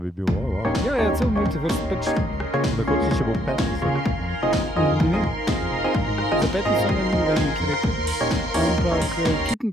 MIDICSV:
0, 0, Header, 1, 6, 480
1, 0, Start_track
1, 0, Tempo, 472441
1, 280, Time_signature, 4, 2, 24, 8
1, 9692, End_track
2, 0, Start_track
2, 0, Title_t, "String machine"
2, 0, Program_c, 0, 50
2, 280, Note_on_c, 0, 70, 89
2, 280, Note_on_c, 0, 84, 89
2, 9692, Note_off_c, 0, 70, 0
2, 9692, Note_off_c, 0, 84, 0
2, 9692, End_track
3, 0, Start_track
3, 0, Title_t, "Analog synth pad"
3, 0, Program_c, 1, 89
3, 279, Note_on_c, 1, 61, 84
3, 414, Note_on_c, 1, 70, 71
3, 971, Note_on_c, 1, 79, 82
3, 1154, Note_on_c, 1, 75, 92
3, 2200, Note_off_c, 1, 79, 0
3, 2973, Note_off_c, 1, 75, 0
3, 3076, Note_on_c, 1, 77, 96
3, 3076, Note_on_c, 1, 80, 78
3, 4118, Note_on_c, 1, 63, 91
3, 4120, Note_off_c, 1, 61, 0
3, 4718, Note_on_c, 1, 72, 91
3, 4841, Note_off_c, 1, 70, 0
3, 7959, Note_off_c, 1, 80, 0
3, 7959, Note_on_c, 1, 61, 75
3, 8189, Note_on_c, 1, 70, 73
3, 8416, Note_on_c, 1, 75, 84
3, 8734, Note_off_c, 1, 63, 0
3, 8734, Note_off_c, 1, 77, 0
3, 8735, Note_off_c, 1, 72, 0
3, 8836, Note_on_c, 1, 79, 74
3, 9692, Note_off_c, 1, 61, 0
3, 9692, Note_off_c, 1, 70, 0
3, 9692, Note_off_c, 1, 75, 0
3, 9692, Note_off_c, 1, 79, 0
3, 9692, End_track
4, 0, Start_track
4, 0, Title_t, "Synth stab"
4, 0, Program_c, 2, 62
4, 657, Note_on_c, 2, 58, 82
4, 657, Note_on_c, 2, 61, 75
4, 657, Note_on_c, 2, 63, 73
4, 657, Note_on_c, 2, 67, 77
4, 657, Note_on_c, 2, 73, 89
4, 904, Note_off_c, 2, 58, 0
4, 904, Note_off_c, 2, 61, 0
4, 904, Note_off_c, 2, 63, 0
4, 904, Note_off_c, 2, 67, 0
4, 904, Note_off_c, 2, 73, 0
4, 1000, Note_on_c, 2, 58, 98
4, 1000, Note_on_c, 2, 61, 86
4, 1000, Note_on_c, 2, 63, 84
4, 1000, Note_on_c, 2, 67, 90
4, 1000, Note_on_c, 2, 73, 106
4, 1167, Note_off_c, 2, 58, 0
4, 1167, Note_off_c, 2, 61, 0
4, 1167, Note_off_c, 2, 63, 0
4, 1167, Note_off_c, 2, 67, 0
4, 1167, Note_off_c, 2, 73, 0
4, 1377, Note_on_c, 2, 58, 86
4, 1377, Note_on_c, 2, 61, 78
4, 1377, Note_on_c, 2, 63, 74
4, 1377, Note_on_c, 2, 67, 73
4, 1377, Note_on_c, 2, 73, 93
4, 1520, Note_off_c, 2, 58, 0
4, 1520, Note_off_c, 2, 61, 0
4, 1520, Note_off_c, 2, 63, 0
4, 1520, Note_off_c, 2, 67, 0
4, 1520, Note_off_c, 2, 73, 0
4, 1720, Note_on_c, 2, 58, 71
4, 1720, Note_on_c, 2, 61, 69
4, 1720, Note_on_c, 2, 63, 69
4, 1720, Note_on_c, 2, 67, 69
4, 1720, Note_on_c, 2, 73, 79
4, 2065, Note_off_c, 2, 58, 0
4, 2065, Note_off_c, 2, 61, 0
4, 2065, Note_off_c, 2, 63, 0
4, 2065, Note_off_c, 2, 67, 0
4, 2065, Note_off_c, 2, 73, 0
4, 2097, Note_on_c, 2, 58, 82
4, 2097, Note_on_c, 2, 61, 76
4, 2097, Note_on_c, 2, 63, 73
4, 2097, Note_on_c, 2, 67, 79
4, 2097, Note_on_c, 2, 73, 90
4, 2188, Note_off_c, 2, 58, 0
4, 2188, Note_off_c, 2, 61, 0
4, 2188, Note_off_c, 2, 63, 0
4, 2188, Note_off_c, 2, 67, 0
4, 2188, Note_off_c, 2, 73, 0
4, 2577, Note_on_c, 2, 58, 94
4, 2577, Note_on_c, 2, 61, 89
4, 2577, Note_on_c, 2, 65, 84
4, 2577, Note_on_c, 2, 68, 89
4, 2577, Note_on_c, 2, 73, 103
4, 2720, Note_off_c, 2, 58, 0
4, 2720, Note_off_c, 2, 61, 0
4, 2720, Note_off_c, 2, 65, 0
4, 2720, Note_off_c, 2, 68, 0
4, 2720, Note_off_c, 2, 73, 0
4, 2920, Note_on_c, 2, 58, 96
4, 2920, Note_on_c, 2, 61, 91
4, 2920, Note_on_c, 2, 65, 89
4, 2920, Note_on_c, 2, 68, 90
4, 2920, Note_on_c, 2, 73, 105
4, 3129, Note_off_c, 2, 58, 0
4, 3129, Note_off_c, 2, 61, 0
4, 3129, Note_off_c, 2, 65, 0
4, 3129, Note_off_c, 2, 68, 0
4, 3129, Note_off_c, 2, 73, 0
4, 3160, Note_on_c, 2, 58, 88
4, 3160, Note_on_c, 2, 61, 78
4, 3160, Note_on_c, 2, 65, 85
4, 3160, Note_on_c, 2, 68, 79
4, 3160, Note_on_c, 2, 73, 94
4, 3409, Note_off_c, 2, 58, 0
4, 3409, Note_off_c, 2, 61, 0
4, 3409, Note_off_c, 2, 65, 0
4, 3409, Note_off_c, 2, 68, 0
4, 3409, Note_off_c, 2, 73, 0
4, 3537, Note_on_c, 2, 58, 69
4, 3537, Note_on_c, 2, 61, 59
4, 3537, Note_on_c, 2, 65, 59
4, 3537, Note_on_c, 2, 68, 67
4, 3537, Note_on_c, 2, 75, 78
4, 3625, Note_off_c, 2, 58, 0
4, 3625, Note_off_c, 2, 61, 0
4, 3625, Note_off_c, 2, 65, 0
4, 3625, Note_off_c, 2, 68, 0
4, 3625, Note_off_c, 2, 75, 0
4, 3640, Note_on_c, 2, 58, 90
4, 3640, Note_on_c, 2, 61, 84
4, 3640, Note_on_c, 2, 65, 83
4, 3640, Note_on_c, 2, 68, 83
4, 3640, Note_on_c, 2, 73, 97
4, 3807, Note_off_c, 2, 58, 0
4, 3807, Note_off_c, 2, 61, 0
4, 3807, Note_off_c, 2, 65, 0
4, 3807, Note_off_c, 2, 68, 0
4, 3807, Note_off_c, 2, 73, 0
4, 3880, Note_on_c, 2, 58, 73
4, 3880, Note_on_c, 2, 61, 67
4, 3880, Note_on_c, 2, 65, 64
4, 3880, Note_on_c, 2, 68, 68
4, 3880, Note_on_c, 2, 73, 84
4, 4047, Note_off_c, 2, 58, 0
4, 4047, Note_off_c, 2, 61, 0
4, 4047, Note_off_c, 2, 65, 0
4, 4047, Note_off_c, 2, 68, 0
4, 4047, Note_off_c, 2, 73, 0
4, 4497, Note_on_c, 2, 63, 77
4, 4497, Note_on_c, 2, 65, 73
4, 4497, Note_on_c, 2, 68, 76
4, 4497, Note_on_c, 2, 75, 89
4, 4498, Note_on_c, 2, 60, 84
4, 4744, Note_off_c, 2, 60, 0
4, 4744, Note_off_c, 2, 63, 0
4, 4744, Note_off_c, 2, 65, 0
4, 4744, Note_off_c, 2, 68, 0
4, 4744, Note_off_c, 2, 75, 0
4, 4840, Note_on_c, 2, 60, 96
4, 4840, Note_on_c, 2, 63, 85
4, 4840, Note_on_c, 2, 65, 88
4, 4840, Note_on_c, 2, 68, 88
4, 4840, Note_on_c, 2, 75, 106
4, 5007, Note_off_c, 2, 60, 0
4, 5007, Note_off_c, 2, 63, 0
4, 5007, Note_off_c, 2, 65, 0
4, 5007, Note_off_c, 2, 68, 0
4, 5007, Note_off_c, 2, 75, 0
4, 5218, Note_on_c, 2, 60, 81
4, 5218, Note_on_c, 2, 63, 77
4, 5218, Note_on_c, 2, 65, 80
4, 5218, Note_on_c, 2, 68, 78
4, 5218, Note_on_c, 2, 75, 87
4, 5360, Note_off_c, 2, 60, 0
4, 5360, Note_off_c, 2, 68, 0
4, 5361, Note_off_c, 2, 63, 0
4, 5361, Note_off_c, 2, 65, 0
4, 5361, Note_off_c, 2, 75, 0
4, 5560, Note_on_c, 2, 60, 74
4, 5560, Note_on_c, 2, 63, 68
4, 5560, Note_on_c, 2, 65, 68
4, 5560, Note_on_c, 2, 68, 72
4, 5560, Note_on_c, 2, 75, 80
4, 5904, Note_off_c, 2, 60, 0
4, 5904, Note_off_c, 2, 65, 0
4, 5905, Note_off_c, 2, 63, 0
4, 5905, Note_off_c, 2, 68, 0
4, 5905, Note_off_c, 2, 75, 0
4, 5937, Note_on_c, 2, 60, 85
4, 5937, Note_on_c, 2, 63, 77
4, 5937, Note_on_c, 2, 65, 77
4, 5937, Note_on_c, 2, 68, 75
4, 5937, Note_on_c, 2, 75, 90
4, 6028, Note_off_c, 2, 60, 0
4, 6028, Note_off_c, 2, 63, 0
4, 6028, Note_off_c, 2, 65, 0
4, 6028, Note_off_c, 2, 68, 0
4, 6028, Note_off_c, 2, 75, 0
4, 6417, Note_on_c, 2, 60, 90
4, 6417, Note_on_c, 2, 63, 87
4, 6417, Note_on_c, 2, 65, 89
4, 6417, Note_on_c, 2, 68, 87
4, 6417, Note_on_c, 2, 75, 99
4, 6560, Note_off_c, 2, 60, 0
4, 6560, Note_off_c, 2, 63, 0
4, 6560, Note_off_c, 2, 65, 0
4, 6560, Note_off_c, 2, 68, 0
4, 6560, Note_off_c, 2, 75, 0
4, 6760, Note_on_c, 2, 60, 97
4, 6760, Note_on_c, 2, 63, 88
4, 6760, Note_on_c, 2, 65, 91
4, 6760, Note_on_c, 2, 68, 92
4, 6760, Note_on_c, 2, 75, 109
4, 6969, Note_off_c, 2, 60, 0
4, 6969, Note_off_c, 2, 63, 0
4, 6969, Note_off_c, 2, 65, 0
4, 6969, Note_off_c, 2, 68, 0
4, 6969, Note_off_c, 2, 75, 0
4, 7000, Note_on_c, 2, 60, 88
4, 7000, Note_on_c, 2, 63, 79
4, 7000, Note_on_c, 2, 65, 83
4, 7000, Note_on_c, 2, 68, 82
4, 7000, Note_on_c, 2, 75, 92
4, 7219, Note_off_c, 2, 63, 0
4, 7219, Note_off_c, 2, 68, 0
4, 7220, Note_off_c, 2, 60, 0
4, 7220, Note_off_c, 2, 65, 0
4, 7220, Note_off_c, 2, 75, 0
4, 7239, Note_on_c, 2, 63, 85
4, 7239, Note_on_c, 2, 75, 99
4, 7240, Note_on_c, 2, 60, 91
4, 7240, Note_on_c, 2, 65, 83
4, 7240, Note_on_c, 2, 68, 85
4, 7356, Note_off_c, 2, 75, 0
4, 7357, Note_off_c, 2, 60, 0
4, 7357, Note_off_c, 2, 63, 0
4, 7357, Note_off_c, 2, 65, 0
4, 7357, Note_off_c, 2, 68, 0
4, 7377, Note_on_c, 2, 60, 80
4, 7377, Note_on_c, 2, 65, 73
4, 7377, Note_on_c, 2, 68, 73
4, 7377, Note_on_c, 2, 75, 89
4, 7378, Note_on_c, 2, 63, 74
4, 7465, Note_off_c, 2, 60, 0
4, 7465, Note_off_c, 2, 63, 0
4, 7465, Note_off_c, 2, 65, 0
4, 7465, Note_off_c, 2, 68, 0
4, 7465, Note_off_c, 2, 75, 0
4, 7480, Note_on_c, 2, 60, 74
4, 7480, Note_on_c, 2, 63, 71
4, 7480, Note_on_c, 2, 65, 68
4, 7480, Note_on_c, 2, 68, 68
4, 7480, Note_on_c, 2, 80, 86
4, 7647, Note_off_c, 2, 60, 0
4, 7647, Note_off_c, 2, 63, 0
4, 7647, Note_off_c, 2, 65, 0
4, 7647, Note_off_c, 2, 68, 0
4, 7647, Note_off_c, 2, 80, 0
4, 8337, Note_on_c, 2, 61, 77
4, 8337, Note_on_c, 2, 67, 73
4, 8337, Note_on_c, 2, 73, 89
4, 8338, Note_on_c, 2, 58, 87
4, 8338, Note_on_c, 2, 63, 75
4, 8584, Note_off_c, 2, 58, 0
4, 8584, Note_off_c, 2, 61, 0
4, 8584, Note_off_c, 2, 63, 0
4, 8584, Note_off_c, 2, 67, 0
4, 8584, Note_off_c, 2, 73, 0
4, 8680, Note_on_c, 2, 58, 94
4, 8680, Note_on_c, 2, 61, 85
4, 8680, Note_on_c, 2, 63, 89
4, 8680, Note_on_c, 2, 67, 90
4, 8680, Note_on_c, 2, 73, 107
4, 8847, Note_off_c, 2, 58, 0
4, 8847, Note_off_c, 2, 61, 0
4, 8847, Note_off_c, 2, 63, 0
4, 8847, Note_off_c, 2, 67, 0
4, 8847, Note_off_c, 2, 73, 0
4, 9056, Note_on_c, 2, 63, 79
4, 9057, Note_on_c, 2, 58, 79
4, 9057, Note_on_c, 2, 61, 75
4, 9057, Note_on_c, 2, 67, 75
4, 9057, Note_on_c, 2, 73, 92
4, 9200, Note_off_c, 2, 58, 0
4, 9200, Note_off_c, 2, 61, 0
4, 9200, Note_off_c, 2, 63, 0
4, 9200, Note_off_c, 2, 67, 0
4, 9200, Note_off_c, 2, 73, 0
4, 9400, Note_on_c, 2, 58, 74
4, 9400, Note_on_c, 2, 61, 66
4, 9400, Note_on_c, 2, 63, 71
4, 9400, Note_on_c, 2, 67, 68
4, 9400, Note_on_c, 2, 73, 81
4, 9692, Note_off_c, 2, 58, 0
4, 9692, Note_off_c, 2, 61, 0
4, 9692, Note_off_c, 2, 63, 0
4, 9692, Note_off_c, 2, 67, 0
4, 9692, Note_off_c, 2, 73, 0
4, 9692, End_track
5, 0, Start_track
5, 0, Title_t, "FM bass"
5, 0, Program_c, 3, 39
5, 279, Note_on_c, 3, 39, 99
5, 372, Note_off_c, 3, 39, 0
5, 417, Note_on_c, 3, 39, 91
5, 567, Note_off_c, 3, 39, 0
5, 657, Note_on_c, 3, 27, 100
5, 946, Note_off_c, 3, 27, 0
5, 1000, Note_on_c, 3, 39, 85
5, 1092, Note_off_c, 3, 39, 0
5, 1138, Note_on_c, 3, 39, 96
5, 1480, Note_on_c, 3, 37, 76
5, 1495, Note_off_c, 3, 39, 0
5, 1572, Note_off_c, 3, 37, 0
5, 1857, Note_on_c, 3, 39, 79
5, 1926, Note_off_c, 3, 39, 0
5, 1959, Note_on_c, 3, 27, 78
5, 2132, Note_off_c, 3, 27, 0
5, 2200, Note_on_c, 3, 37, 101
5, 2292, Note_off_c, 3, 37, 0
5, 2337, Note_on_c, 3, 37, 88
5, 2487, Note_off_c, 3, 37, 0
5, 2577, Note_on_c, 3, 49, 100
5, 2866, Note_off_c, 3, 49, 0
5, 2920, Note_on_c, 3, 37, 84
5, 3012, Note_off_c, 3, 37, 0
5, 3058, Note_on_c, 3, 37, 96
5, 3127, Note_off_c, 3, 37, 0
5, 3400, Note_on_c, 3, 37, 77
5, 3492, Note_off_c, 3, 37, 0
5, 3777, Note_on_c, 3, 37, 76
5, 3846, Note_off_c, 3, 37, 0
5, 3881, Note_on_c, 3, 49, 80
5, 4053, Note_off_c, 3, 49, 0
5, 4120, Note_on_c, 3, 41, 101
5, 4213, Note_off_c, 3, 41, 0
5, 4257, Note_on_c, 3, 41, 91
5, 4407, Note_off_c, 3, 41, 0
5, 4498, Note_on_c, 3, 29, 96
5, 4786, Note_off_c, 3, 29, 0
5, 4841, Note_on_c, 3, 41, 88
5, 4932, Note_off_c, 3, 41, 0
5, 4978, Note_on_c, 3, 41, 93
5, 5321, Note_on_c, 3, 39, 73
5, 5336, Note_off_c, 3, 41, 0
5, 5413, Note_off_c, 3, 39, 0
5, 5697, Note_on_c, 3, 41, 74
5, 5766, Note_off_c, 3, 41, 0
5, 5801, Note_on_c, 3, 29, 75
5, 5973, Note_off_c, 3, 29, 0
5, 6041, Note_on_c, 3, 44, 100
5, 6133, Note_off_c, 3, 44, 0
5, 6178, Note_on_c, 3, 44, 91
5, 6327, Note_off_c, 3, 44, 0
5, 6418, Note_on_c, 3, 32, 99
5, 6706, Note_off_c, 3, 32, 0
5, 6761, Note_on_c, 3, 44, 87
5, 6853, Note_off_c, 3, 44, 0
5, 6898, Note_on_c, 3, 44, 98
5, 6967, Note_off_c, 3, 44, 0
5, 7241, Note_on_c, 3, 39, 105
5, 7333, Note_off_c, 3, 39, 0
5, 7619, Note_on_c, 3, 32, 74
5, 7687, Note_off_c, 3, 32, 0
5, 7721, Note_on_c, 3, 41, 93
5, 7813, Note_off_c, 3, 41, 0
5, 7960, Note_on_c, 3, 39, 100
5, 8052, Note_off_c, 3, 39, 0
5, 8099, Note_on_c, 3, 39, 92
5, 8248, Note_off_c, 3, 39, 0
5, 8338, Note_on_c, 3, 27, 99
5, 8626, Note_off_c, 3, 27, 0
5, 8680, Note_on_c, 3, 39, 86
5, 8772, Note_off_c, 3, 39, 0
5, 8818, Note_on_c, 3, 39, 98
5, 9160, Note_on_c, 3, 37, 77
5, 9175, Note_off_c, 3, 39, 0
5, 9252, Note_off_c, 3, 37, 0
5, 9538, Note_on_c, 3, 39, 73
5, 9607, Note_off_c, 3, 39, 0
5, 9641, Note_on_c, 3, 27, 77
5, 9692, Note_off_c, 3, 27, 0
5, 9692, End_track
6, 0, Start_track
6, 0, Title_t, "Drums"
6, 279, Note_on_c, 9, 36, 114
6, 381, Note_off_c, 9, 36, 0
6, 759, Note_on_c, 9, 36, 106
6, 763, Note_on_c, 9, 38, 118
6, 861, Note_off_c, 9, 36, 0
6, 864, Note_off_c, 9, 38, 0
6, 1239, Note_on_c, 9, 36, 107
6, 1341, Note_off_c, 9, 36, 0
6, 1480, Note_on_c, 9, 36, 60
6, 1581, Note_off_c, 9, 36, 0
6, 1720, Note_on_c, 9, 36, 110
6, 1723, Note_on_c, 9, 38, 121
6, 1821, Note_off_c, 9, 36, 0
6, 1824, Note_off_c, 9, 38, 0
6, 2200, Note_on_c, 9, 36, 117
6, 2302, Note_off_c, 9, 36, 0
6, 2440, Note_on_c, 9, 37, 72
6, 2542, Note_off_c, 9, 37, 0
6, 2577, Note_on_c, 9, 37, 53
6, 2679, Note_off_c, 9, 37, 0
6, 2680, Note_on_c, 9, 36, 111
6, 2683, Note_on_c, 9, 38, 121
6, 2781, Note_off_c, 9, 36, 0
6, 2784, Note_off_c, 9, 38, 0
6, 3160, Note_on_c, 9, 36, 107
6, 3262, Note_off_c, 9, 36, 0
6, 3400, Note_on_c, 9, 36, 60
6, 3502, Note_off_c, 9, 36, 0
6, 3640, Note_on_c, 9, 36, 115
6, 3643, Note_on_c, 9, 38, 122
6, 3742, Note_off_c, 9, 36, 0
6, 3745, Note_off_c, 9, 38, 0
6, 4018, Note_on_c, 9, 37, 54
6, 4119, Note_off_c, 9, 37, 0
6, 4120, Note_on_c, 9, 36, 120
6, 4222, Note_off_c, 9, 36, 0
6, 4600, Note_on_c, 9, 36, 114
6, 4604, Note_on_c, 9, 38, 116
6, 4702, Note_off_c, 9, 36, 0
6, 4705, Note_off_c, 9, 38, 0
6, 5080, Note_on_c, 9, 36, 121
6, 5182, Note_off_c, 9, 36, 0
6, 5320, Note_on_c, 9, 36, 59
6, 5422, Note_off_c, 9, 36, 0
6, 5561, Note_on_c, 9, 36, 116
6, 5564, Note_on_c, 9, 38, 120
6, 5662, Note_off_c, 9, 36, 0
6, 5665, Note_off_c, 9, 38, 0
6, 6040, Note_on_c, 9, 36, 112
6, 6142, Note_off_c, 9, 36, 0
6, 6281, Note_on_c, 9, 37, 75
6, 6383, Note_off_c, 9, 37, 0
6, 6418, Note_on_c, 9, 37, 55
6, 6520, Note_off_c, 9, 37, 0
6, 6520, Note_on_c, 9, 36, 117
6, 6523, Note_on_c, 9, 38, 114
6, 6622, Note_off_c, 9, 36, 0
6, 6625, Note_off_c, 9, 38, 0
6, 7000, Note_on_c, 9, 36, 107
6, 7102, Note_off_c, 9, 36, 0
6, 7240, Note_on_c, 9, 36, 61
6, 7342, Note_off_c, 9, 36, 0
6, 7481, Note_on_c, 9, 36, 112
6, 7483, Note_on_c, 9, 38, 112
6, 7582, Note_off_c, 9, 36, 0
6, 7585, Note_off_c, 9, 38, 0
6, 7858, Note_on_c, 9, 37, 57
6, 7960, Note_off_c, 9, 37, 0
6, 7960, Note_on_c, 9, 36, 111
6, 8062, Note_off_c, 9, 36, 0
6, 8201, Note_on_c, 9, 46, 97
6, 8302, Note_off_c, 9, 46, 0
6, 8440, Note_on_c, 9, 36, 109
6, 8444, Note_on_c, 9, 38, 113
6, 8542, Note_off_c, 9, 36, 0
6, 8545, Note_off_c, 9, 38, 0
6, 8680, Note_on_c, 9, 46, 94
6, 8782, Note_off_c, 9, 46, 0
6, 8920, Note_on_c, 9, 36, 110
6, 9022, Note_off_c, 9, 36, 0
6, 9160, Note_on_c, 9, 36, 58
6, 9160, Note_on_c, 9, 46, 102
6, 9262, Note_off_c, 9, 36, 0
6, 9262, Note_off_c, 9, 46, 0
6, 9400, Note_on_c, 9, 36, 114
6, 9403, Note_on_c, 9, 38, 117
6, 9502, Note_off_c, 9, 36, 0
6, 9505, Note_off_c, 9, 38, 0
6, 9640, Note_on_c, 9, 46, 93
6, 9692, Note_off_c, 9, 46, 0
6, 9692, End_track
0, 0, End_of_file